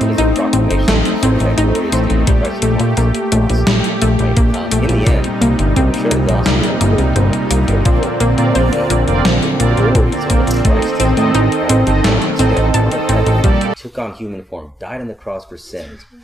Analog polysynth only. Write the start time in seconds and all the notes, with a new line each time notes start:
7.86 C4 F4 A#4 D5
8.38 C4 F4 A#4 D5
9.08 C4 F4 A#4 D5
9.60 C4 F4 A#4 D5
10.13 C4 F4 A#4 D5
10.65 C4 D#4 A4 D#5
11.17 C4 D#4 A4 D#5
11.87 C4 D#4 A4 D#5
12.39 C4 D#4 A4 D#5
12.92 C4 D#4 A4 D#5
13.44 A#3 G4 A4 D5